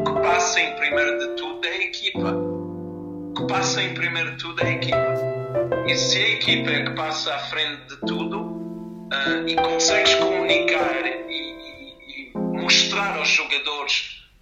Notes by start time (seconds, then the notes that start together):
Already playing: F2 D3 A3 G4 E5
0.16 G4 E5
0.29 A4 F5
0.92 F4 D5
2.15 G2 F3 B3
3.38 C3 E3 B3
4.61 B2 C3 E4 C5
4.92 G4 E5
5.55 F4 D5
5.72 E4 C5
5.86 C3 E4 B4
6.47 C3 A#3 E4
8.02 F3 A3 E4
9.25 E3 B3 E4
9.57 B4 G5
9.88 G4 E5
10.06 G4 E5
10.19 E3 B3 E4
10.49 F4 D5
10.80 E4 C5
12.35 F3 G#3 C4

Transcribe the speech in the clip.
que passa em primeiro de tudo é a equipa. O que passa em primeiro de tudo é a equipa. E se a equipa é que passa à frente de tudo uh, e consegues comunicar e, e, e mostrar aos jogadores